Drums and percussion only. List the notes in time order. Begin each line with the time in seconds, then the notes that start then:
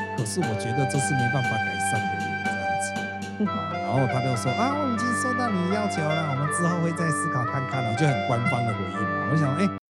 0.18 riq
0.43 riq
0.94 riq
1.19 riq
1.44 riq
1.95 riq
2.20 riq
2.45 riq
2.96 riq
3.22 riq